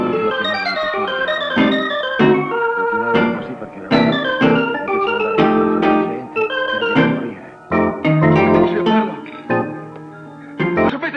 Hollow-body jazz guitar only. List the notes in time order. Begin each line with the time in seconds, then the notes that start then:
Already playing: D4
1.56 A2 G3 C4 D#4
2.19 D3 A3 C4 F#4
3.14 G2 F3 A#3 D4
3.91 C3 E3 A#3 D4
4.41 C3 E3 A#3 D4
5.38 F3 A3 D#4 G4
5.82 F3 A3 D#4 G4
6.95 C3 E3 A#3 D4
8.05 D#3 D#4
8.36 G3 G4
8.54 F3 F4
8.86 A3 A4
10.60 F3 F4